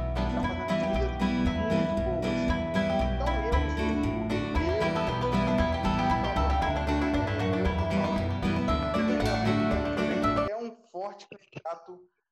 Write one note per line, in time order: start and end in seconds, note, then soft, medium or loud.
0.00 0.27 B1 medium
0.00 0.40 B2 medium
0.00 0.13 E5 medium
0.15 0.29 E3 medium
0.15 0.22 G3 medium
0.15 0.30 G3 medium
0.15 0.23 B3 medium
0.15 0.30 B3 medium
0.15 0.44 D4 medium
0.15 0.23 E4 medium
0.15 0.28 E4 medium
0.29 0.42 B3 medium
0.29 0.41 E4 medium
0.42 0.78 E2 medium
0.42 0.92 E2 medium
0.42 0.67 E4 medium
0.68 0.82 E3 medium
0.68 0.82 G3 loud
0.68 0.82 B3 medium
0.68 0.81 E4 loud
0.68 0.83 E4 loud
0.82 0.95 B3 medium
0.82 0.94 E4 medium
0.82 0.94 G4 medium
0.93 1.30 B1 medium
0.93 1.43 B2 medium
0.93 1.21 G4 medium
1.19 1.44 E3 medium
1.19 1.45 G3 medium
1.19 1.45 B3 medium
1.19 1.45 E4 medium
1.45 1.82 E2 medium
1.45 1.95 E2 medium
1.45 2.20 E4 loud
1.70 1.84 E3 medium
1.70 1.85 G3 loud
1.70 1.85 B3 medium
1.70 1.83 E4 medium
1.85 1.97 B3 medium
1.85 1.96 E4 medium
1.97 2.34 B1 medium
1.97 2.46 B2 medium
2.22 2.47 E3 medium
2.22 2.47 G3 medium
2.22 2.48 B3 medium
2.22 2.48 D4 medium
2.22 2.48 E4 loud
2.48 2.85 E2 loud
2.48 2.98 E2 medium
2.48 2.74 E4 loud
2.74 2.99 E3 loud
2.74 2.99 G3 medium
2.74 2.99 B3 medium
2.74 2.89 E4 medium
2.74 3.00 E4 loud
2.90 3.00 G4 medium
2.99 3.37 B1 medium
2.99 3.24 B2 medium
2.99 3.26 G4 medium
3.26 3.51 C#3 medium
3.26 3.52 E4 medium
3.52 3.89 D2 loud
3.52 3.76 D3 medium
3.52 4.29 E4 loud
3.77 3.91 D3 medium
3.77 3.91 A3 medium
3.77 3.92 D4 medium
3.77 3.89 F#4 medium
3.91 4.04 D4 medium
3.91 4.03 F#4 medium
4.03 4.40 A1 medium
4.03 4.53 A2 loud
4.29 4.54 D3 medium
4.29 4.55 A3 medium
4.29 4.54 D4 medium
4.29 4.55 D4 loud
4.29 4.55 F#4 medium
4.55 5.05 E2 medium
4.55 4.92 E2 loud
4.55 4.92 E4 medium
4.55 4.80 E4 loud
4.69 5.04 G3 medium
4.80 5.05 E3 medium
4.80 5.06 G3 medium
4.80 5.06 B3 medium
4.80 4.87 E4 loud
4.80 5.06 E4 loud
4.80 5.18 G4 medium
4.95 5.31 B3 medium
4.95 5.07 A4 loud
5.07 5.44 B1 medium
5.07 5.56 B2 medium
5.07 5.44 E4 medium
5.07 5.22 G4 loud
5.21 5.57 G3 medium
5.21 5.33 B4 medium
5.32 5.46 E3 medium
5.32 5.46 G3 medium
5.32 5.70 B3 medium
5.32 5.47 B3 medium
5.32 5.47 E4 medium
5.32 5.46 E4 loud
5.47 5.59 B3 medium
5.47 5.59 D4 medium
5.47 5.71 E4 medium
5.47 5.58 E4 medium
5.58 6.08 E2 medium
5.58 5.77 E2 medium
5.58 5.83 G3 medium
5.58 5.72 E4 loud
5.72 6.08 E4 medium
5.72 5.79 G4 loud
5.83 6.06 A1 loud
5.83 6.09 E3 medium
5.83 6.21 G3 medium
5.83 6.09 G3 medium
5.83 6.09 B3 loud
5.83 6.10 E4 medium
5.83 5.99 A4 loud
5.99 6.34 B3 medium
5.99 6.10 G4 loud
6.10 6.32 B1 medium
6.10 6.35 B2 medium
6.10 6.35 E4 medium
6.10 6.24 E4 medium
6.24 6.49 G3 medium
6.24 6.37 G4 medium
6.36 6.58 C#2 loud
6.36 6.61 C#3 loud
6.36 6.61 E4 medium
6.36 6.49 A4 medium
6.50 6.62 G3 medium
6.50 6.62 G4 loud
6.62 6.99 D2 loud
6.62 6.86 D3 medium
6.62 6.86 D4 medium
6.62 6.75 E4 loud
6.76 7.11 A3 medium
6.76 6.87 D4 medium
6.87 7.01 D3 medium
6.87 7.01 A3 medium
6.87 7.00 D4 medium
6.87 7.01 D4 loud
6.87 7.02 D4 loud
6.87 7.00 F#4 loud
7.01 7.12 D4 medium
7.01 7.14 D4 medium
7.01 7.14 E4 medium
7.01 7.13 F#4 medium
7.13 7.50 A1 medium
7.13 7.39 G2 medium
7.13 7.38 D4 medium
7.13 7.27 D4 medium
7.27 7.63 A3 medium
7.27 7.39 E4 medium
7.39 7.64 F#2 medium
7.39 7.52 D4 medium
7.39 7.52 F#4 medium
7.53 7.65 D4 medium
7.53 7.64 D4 medium
7.65 8.02 E2 medium
7.65 8.14 E2 medium
7.65 8.02 G3 medium
7.65 8.39 E4 medium
7.78 8.14 E4 medium
7.90 8.28 E3 medium
7.90 8.04 E3 medium
7.90 8.05 G3 loud
7.90 8.05 B3 medium
7.90 8.04 E4 medium
8.04 8.29 G3 medium
8.04 8.18 B3 medium
8.04 8.16 E4 medium
8.16 8.38 F#2 medium
8.16 8.66 B2 medium
8.16 8.53 E4 medium
8.30 8.66 G3 medium
8.42 8.64 E2 medium
8.42 8.56 E3 medium
8.42 8.57 G3 medium
8.42 8.68 B3 medium
8.42 8.57 B3 medium
8.42 8.55 E4 medium
8.56 8.69 B3 medium
8.56 8.68 E4 medium
8.68 9.05 D2 medium
8.68 8.93 D3 medium
8.68 8.82 D4 medium
8.68 8.95 E5 loud
8.82 8.94 D4 medium
8.94 9.07 D3 medium
8.94 9.08 A3 loud
8.94 9.09 D4 medium
8.94 9.08 D4 medium
8.94 9.06 F#4 loud
8.94 9.21 D5 medium
9.08 9.34 D4 medium
9.08 9.20 D4 medium
9.08 9.19 F#4 medium
9.20 9.56 A1 medium
9.20 9.69 A2 loud
9.20 9.25 G3 medium
9.20 9.46 F#5 medium
9.25 9.46 A3 medium
9.34 9.46 D4 medium
9.45 9.70 D3 loud
9.45 9.70 A3 medium
9.45 9.71 D4 medium
9.45 9.71 D4 loud
9.45 9.71 F#4 loud
9.45 9.70 E5 medium
9.60 10.48 D3 medium
9.71 10.08 D2 medium
9.71 9.96 D3 medium
9.71 9.97 D4 medium
9.71 9.95 D5 medium
9.85 10.36 A3 medium
9.97 10.11 D3 medium
9.97 10.11 A3 medium
9.97 10.11 D4 medium
9.97 10.11 D4 loud
9.97 10.09 F#4 loud
9.97 10.24 D5 medium
10.11 10.22 D4 medium
10.11 10.23 D4 medium
10.11 10.22 F#4 medium
10.22 10.48 A1 medium
10.22 10.48 A2 loud
10.22 10.48 D4 medium
10.22 10.38 E5 medium
10.36 10.48 A3 medium
10.36 10.48 D5 medium